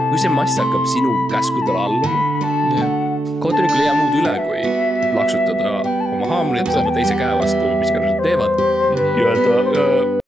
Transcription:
Already playing: C3 E4 A4 A5
0.21 A3 E4 A4
0.56 A3 C6
0.96 B5
1.29 E4 B5
1.44 C6
1.51 B5
1.62 A5
1.67 A4 B5
1.78 B5
1.86 A5
2.04 D3 B5
2.35 B5
2.41 A3 D4 F#4 A5
2.77 A3
2.81 F#5
3.50 C4 A5
3.69 D4
3.86 F#4
4.25 E2 E5
4.32 F#5
4.38 E5
4.63 G3 B3 F#4
5.02 G3
5.84 B3 G5
6.00 A5
6.06 G5
6.20 F#5
6.24 F#4 G5
6.48 F#5
6.66 E2 G5
6.86 G5 A5
7.04 G3 B3 G4
7.10 F#5
7.17 G5
7.40 G3 E5
8.19 C5
8.58 G4
8.95 G2 B4
9.35 B3 D4 G4
9.65 C5
9.72 B3 B4

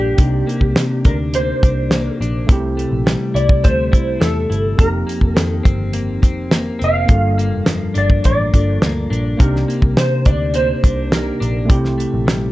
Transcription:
Already playing: A#1 G2 F3 A#3 D4 F4 G4 A#4 A5
0.17 C2 C3 A#3 D4 D#4, kick, closed hi-hat
0.21 G4
0.47 A#3, closed hi-hat
0.61 C2, kick
0.76 C3, snare, closed hi-hat
1.05 D2 D4 A#4, kick, closed hi-hat
1.34 A#3 C5, closed hi-hat
1.63 C2 D4, kick, closed hi-hat
1.91 A#3, snare, closed hi-hat
2.20 A#1 D4, closed hi-hat
2.47 C2 C3 A3 C4 E4, kick, closed hi-hat
2.52 G4
2.77 A3, closed hi-hat
2.91 A#1
3.06 G3, snare, closed hi-hat
3.34 C2 E4 D5, closed hi-hat
3.49 kick
3.64 D2 A3 C5, kick, closed hi-hat
3.92 C2 E4, kick, closed hi-hat
4.20 E2 A3 A4, snare, closed hi-hat
4.50 G1 E4, closed hi-hat
4.78 F1 F2 A#3 C4 D#4 A#4, kick, closed hi-hat
4.83 G4
5.07 A#3, closed hi-hat
5.21 F1, kick
5.34 F2 D#3 A4, snare, closed hi-hat
5.64 G1 C4, kick, closed hi-hat
5.93 A#3, closed hi-hat
6.22 F1 C4, kick, closed hi-hat
6.51 A#3, snare, closed hi-hat
6.79 F1 C4, closed hi-hat
6.84 F5
7.06 G1 G2 A#3 D4 F4, kick, closed hi-hat
7.11 A4
7.38 A#3, closed hi-hat
7.54 F1
7.66 F3, snare, closed hi-hat
7.94 G1 D4 D5, closed hi-hat
8.10 kick
8.24 A1 A#3 D5, kick, closed hi-hat
8.53 G1 A#3 D4 F4 A4, kick, closed hi-hat
8.82 D2 A#3, snare, closed hi-hat
9.10 A#1 D4, closed hi-hat
9.37 C2 C3 A#3 D4 D#4 A#4, kick, closed hi-hat
9.42 G4
9.56 snare
9.68 A#3, closed hi-hat
9.82 C2, kick
9.97 C3 C5, snare, closed hi-hat
10.25 D2 D4 D5, kick, closed hi-hat
10.54 A#3 C5, closed hi-hat
10.84 C2 D4, kick, closed hi-hat
11.11 A#3 D4 D#4 G4 A#4, snare, closed hi-hat
11.40 A#1 D4, closed hi-hat
11.65 A3 C4 E4
11.69 C2 C3 G4, kick, closed hi-hat
11.85 snare
11.98 A3, closed hi-hat
12.14 A#1
12.27 G3, snare, closed hi-hat

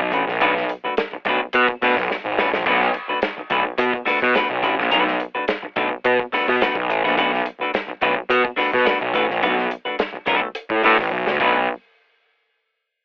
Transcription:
0.00 B1
0.12 A1 A3 D4 F#4 B4, kick, closed hi-hat
0.27 A#1, muted clean electric guitar stroke, snare
0.40 B1 A3 D4 F#4 B4, closed hi-hat
0.55 muted clean electric guitar stroke, snare
0.69 muted clean electric guitar stroke, closed hi-hat
0.84 A3 D4 F#4 B4, muted picked electric bass stroke
0.97 muted clean electric guitar stroke, snare, closed hi-hat
1.13 muted picked electric bass stroke, muted clean electric guitar stroke
1.25 B1 A3 D4 F#4, kick, closed hi-hat
1.29 B4
1.43 muted clean electric guitar stroke
1.53 B2, closed hi-hat
1.68 muted clean electric guitar stroke, kick
1.82 B2 A3 D4 F#4 B4, snare, open hi-hat
1.97 B1, muted clean electric guitar stroke, kick, snare
2.11 muted clean electric guitar stroke, snare
2.25 G#1
2.38 A1 A3 D4 F#4 B4, snare
2.53 A#1, muted clean electric guitar stroke, snare
2.66 B1 A3 D4 F#4 B4, kick, crash
2.81 snare
2.94 muted clean electric guitar stroke, closed hi-hat
3.09 A3 D4 F#4 B4, muted picked electric bass stroke
3.22 muted clean electric guitar stroke, snare, closed hi-hat
3.37 muted clean electric guitar stroke, muted picked electric bass stroke
3.50 B1 A3 D4 F#4 B4, kick, closed hi-hat
3.65 muted clean electric guitar stroke
3.78 B2, closed hi-hat
3.93 muted clean electric guitar stroke, kick
4.05 A3 D4 F#4 B4, muted picked electric bass stroke, snare, open hi-hat
4.20 B2, muted clean electric guitar stroke, kick, snare
4.34 A3 D4 F#4 B4, snare, closed hi-hat
4.49 B1, muted clean electric guitar stroke
4.62 A1 A3 D4 F#4 B4, kick, closed hi-hat
4.79 A#1, snare
4.90 B1 A3 D4 F#4 B4, closed hi-hat
5.06 muted clean electric guitar stroke, snare
5.19 muted clean electric guitar stroke, closed hi-hat
5.35 A3 D4 F#4 B4, muted picked electric bass stroke
5.47 muted clean electric guitar stroke, snare, closed hi-hat
5.62 muted clean electric guitar stroke, muted picked electric bass stroke
5.76 B1 A3 D4 F#4 B4, kick, closed hi-hat
5.90 muted clean electric guitar stroke
6.05 B2, closed hi-hat
6.19 muted clean electric guitar stroke, kick
6.33 A3 D4 F#4 B4, muted picked electric bass stroke, snare, open hi-hat
6.48 B2, muted clean electric guitar stroke, kick, snare
6.61 A3 D4 F#4 B4, snare, closed hi-hat
6.75 B1, kick
6.89 A1, muted clean electric guitar stroke, closed hi-hat
7.04 A#1 A3 D4 F#4 B4, snare
7.17 B1 A3 D4 F#4 B4, kick, closed hi-hat
7.34 snare
7.46 muted clean electric guitar stroke, closed hi-hat
7.60 A3 D4 F#4 B4, muted picked electric bass stroke
7.73 muted clean electric guitar stroke, snare, closed hi-hat
7.88 muted picked electric bass stroke, muted clean electric guitar stroke
8.01 B1 A3 D4 F#4 B4, kick, closed hi-hat
8.16 muted clean electric guitar stroke
8.30 B2, closed hi-hat
8.45 muted clean electric guitar stroke, kick
8.56 A3 D4 F#4 B4, muted picked electric bass stroke, snare, open hi-hat
8.72 B2, muted clean electric guitar stroke, kick, snare
8.85 A3 D4 F#4 B4, snare, closed hi-hat
9.00 B1, muted clean electric guitar stroke
9.14 A1 A3 D4 F#4 B4, kick, closed hi-hat
9.30 A#1, snare
9.42 B1 A3 D4 F#4 B4, closed hi-hat
9.59 snare
9.71 muted clean electric guitar stroke, closed hi-hat
9.85 A3 D4 F#4 B4, muted picked electric bass stroke
9.98 muted clean electric guitar stroke, snare, closed hi-hat
10.13 muted clean electric guitar stroke, muted picked electric bass stroke
10.26 B1 A3 D4 F#4 B4, kick, closed hi-hat
10.42 muted clean electric guitar stroke
10.55 closed hi-hat
10.70 A2, muted clean electric guitar stroke, kick
10.83 A2 A3 D4 F#4 B4, snare, open hi-hat
10.99 A1, kick, snare
11.11 B1, muted clean electric guitar stroke
11.26 D2, snare
11.40 B1 A3 D4 F#4 B4, kick, crash

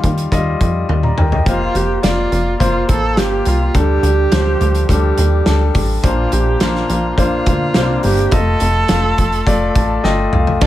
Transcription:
Already playing: D#3 G3 F4 D#5 F5
0.04 D#2, kick, closed hi-hat
0.18 closed hi-hat
0.32 D#2 G3 F4 D#5, kick, closed hi-hat
0.61 F2, kick, closed hi-hat
0.89 D#2, high tom
1.03 D5 A#5, mid tom
1.18 D#2 A#4 G5, mid tom
1.32 G4 D#5, floor tom
1.46 F1 A#3 F4 C5, kick, closed hi-hat
1.75 F1 G4, closed hi-hat
2.03 F1 A#3 F4 D5, snare, closed hi-hat
2.32 F1, closed hi-hat
2.60 F1 A#3 F4 C5, kick, closed hi-hat
2.89 A1 A4, kick, closed hi-hat
3.17 G1 A#3 F4 G4, snare, closed hi-hat
3.45 C2 F4, closed hi-hat
3.74 D2 D3 G3 D4 G4 A4, kick, closed hi-hat
4.03 D2, closed hi-hat
4.32 D2 F3 D4 C5, snare, closed hi-hat
4.38 G3
4.61 D2, closed hi-hat
4.75 closed hi-hat
4.89 D2 G3 D4 G4 A4, kick, closed hi-hat
5.18 D#2, closed hi-hat
5.46 D2 G3 D4 A4, snare, closed hi-hat
5.75 A1, kick, open hi-hat
6.03 A#1 A#2 A#3 D4 F4 C5, kick, closed hi-hat
6.32 A#1 G4, closed hi-hat
6.60 A#1 A#3 D4 F4 C5, snare, closed hi-hat
6.75 snare
6.90 A#1, closed hi-hat
7.17 A#1 A#3 D4 F4 C5, kick, closed hi-hat
7.46 D2, kick, closed hi-hat
7.74 C2 A#3 C4 C5, snare, closed hi-hat
7.81 D4
8.03 G1 G4, open hi-hat
8.17 closed hi-hat
8.31 F1 A3 F4 A4 D#5, kick, closed hi-hat
8.60 F1, closed hi-hat
8.88 F1 A3 F4 F5, snare, closed hi-hat
9.18 F1, kick, closed hi-hat
9.33 closed hi-hat
9.46 F1 A3 F4 D5, kick, closed hi-hat
9.75 A1 A5, kick, closed hi-hat
10.04 G1 A3 F4 D#5 G5, snare
10.32 C2 F5, mid tom
10.47 floor tom
10.61 D2 D3 F3 A3 D4 F4 D5, kick, crash

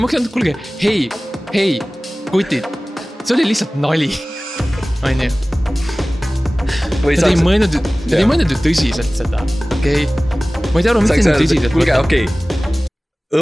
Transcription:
Already playing: A3 E4 C5, riser
0.08 closed hi-hat
0.18 open hi-hat
0.31 closed hi-hat
0.41 kick, closed hi-hat
0.54 cross-stick, closed hi-hat
0.64 open hi-hat
0.77 closed hi-hat
0.87 A1 D4, kick, closed hi-hat
1.01 closed hi-hat
1.11 G1, open hi-hat
1.34 kick, closed hi-hat
1.47 A1, closed hi-hat
1.57 open hi-hat
1.71 closed hi-hat
1.80 A1, kick, closed hi-hat
1.94 closed hi-hat
2.04 open hi-hat
2.27 C2, kick, closed hi-hat
2.40 closed hi-hat
2.50 open hi-hat
2.64 A1, closed hi-hat
2.73 kick, closed hi-hat
2.87 closed hi-hat
2.97 G1, kick, open hi-hat
3.10 closed hi-hat
3.20 kick, closed hi-hat
3.33 A1, closed hi-hat
3.43 A1, kick, open hi-hat
3.57 closed hi-hat
3.66 reverse cymbal
4.59 A1 A3 E4 C5, kick, crash, sub drop, shaker
4.73 A1, closed hi-hat, shaker
4.83 kick, cross-stick, open hi-hat, shaker
4.96 closed hi-hat, shaker
5.06 kick, snare, shaker
5.19 G1, closed hi-hat, shaker
5.29 open hi-hat, shaker
5.42 closed hi-hat, shaker
5.53 kick, shaker
5.66 A1, closed hi-hat, shaker
5.76 open hi-hat, shaker
5.89 cross-stick, closed hi-hat, shaker
5.99 A1, kick, snare, shaker
6.12 closed hi-hat, shaker
6.22 C2, cross-stick, open hi-hat, shaker
6.36 closed hi-hat, shaker
6.46 kick, shaker
6.59 A1, closed hi-hat, shaker
6.69 kick, cross-stick, open hi-hat, shaker
6.82 B1, closed hi-hat, shaker
6.92 kick, snare, shaker
7.05 closed hi-hat, shaker
7.15 open hi-hat, shaker
7.29 C2, closed hi-hat, shaker
7.39 kick, shaker
7.52 closed hi-hat, shaker
7.62 kick, cross-stick, open hi-hat, shaker
7.75 A1, closed hi-hat, shaker
7.85 kick, snare, shaker
7.99 closed hi-hat, shaker
8.09 open hi-hat, shaker
8.22 A1, closed hi-hat, shaker
8.32 A1, kick, shaker
8.45 A1, closed hi-hat, shaker
8.55 kick, cross-stick, open hi-hat, shaker
8.68 closed hi-hat, shaker
8.78 kick, snare, shaker
8.91 G1, closed hi-hat, shaker
9.02 open hi-hat, shaker
9.15 closed hi-hat, shaker
9.25 kick, shaker
9.38 A1, closed hi-hat, shaker
9.48 open hi-hat, shaker
9.61 cross-stick, closed hi-hat, shaker
9.71 A1, kick, snare, shaker
9.85 closed hi-hat, shaker
9.94 C2, cross-stick, open hi-hat, shaker
10.08 closed hi-hat, shaker
10.18 kick, shaker
10.31 A1, closed hi-hat, shaker
10.41 kick, cross-stick, open hi-hat, shaker
10.54 B1, closed hi-hat, shaker
10.64 kick, snare, shaker
10.78 closed hi-hat, shaker
10.88 open hi-hat, shaker
11.01 A1, closed hi-hat, shaker
11.11 kick, shaker
11.24 closed hi-hat, shaker
11.34 A1, kick, cross-stick, open hi-hat, shaker
11.47 closed hi-hat, shaker
11.57 kick, snare, shaker
11.70 B1, closed hi-hat, shaker
11.81 open hi-hat, shaker
11.94 A1, closed hi-hat, shaker
12.04 F1 A3 F4, kick, shaker
12.17 F2, closed hi-hat, shaker
12.27 kick, cross-stick, open hi-hat, shaker
12.40 closed hi-hat, shaker
12.50 kick, snare, shaker
12.64 C2, closed hi-hat, shaker
12.74 open hi-hat, shaker

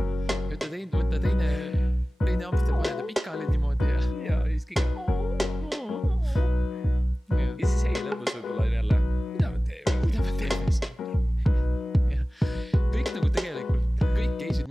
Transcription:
Already playing: F#1 F#3 C#4 A#4
0.29 F#3 C#4 A#4, cross-stick, snare
0.61 snare
0.93 A#1 F#3 C#4 A#4
1.25 B1 F#3 D#4 B4
1.74 B1
2.20 A#1 F#3 D#4 B4
2.52 B1 G#3 F#4 B4
2.84 G#3 F#4 B4, snare
3.16 cross-stick, snare
3.33 G#3 F#4 B4
3.49 A#1
3.80 B1 F#3 D#4 B4
4.29 A#1
4.76 B1 F#3 D#4 B4, cross-stick, snare
5.08 F#1 F#3 C#4 A#4
5.40 F#3 C#4 A#4, cross-stick, snare
5.72 snare
5.89 F#3 C#4 A#4
6.04 A#1
6.35 B1 F#3 D#4 B4
6.84 B1
7.31 A#1 F#3 D#4 B4
7.63 B1 G#3 F#4 B4
7.94 G#3 F#4 B4, snare
8.12 cross-stick
8.27 cross-stick, snare
8.43 G#3 F#4 B4
8.59 A#1
8.90 B1 F#3 D#4 B4, kick
9.39 A#1, kick
9.86 B1 F#3 D#4 B4, cross-stick, snare
10.03 kick
10.18 F#1 F#3 C#4 A#4
10.50 F#3 C#4 A#4, cross-stick, snare
10.68 kick
10.82 snare
10.99 F#3 C#4 A#4
11.14 A#1
11.46 B1 F#3 D#4 B4, kick
11.95 B1, kick
12.41 A#1 F#3 D#4 B4, kick
12.73 B1 G#3 F#4 B4, kick
13.05 G#3 F#4 B4, snare
13.23 kick
13.37 cross-stick, snare
13.54 G#3 F#4 B4
13.69 A#1
14.01 B1 F#3 D#4 B4, kick
14.50 A#1, kick

